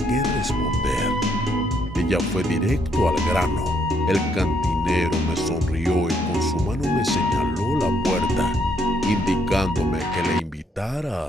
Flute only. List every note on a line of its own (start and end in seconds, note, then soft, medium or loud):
0.00 0.51 G#5 loud
0.49 2.44 B5 loud
2.93 3.19 A#5 loud
3.17 3.43 B5 loud
3.42 4.17 A#5 loud
4.15 4.39 F#5 medium
4.39 5.33 A#5 loud
6.83 7.06 G#5 loud
7.08 7.53 A#5 loud
7.56 9.72 A#5 loud
9.76 9.99 G#5 medium
10.00 10.39 A#5 medium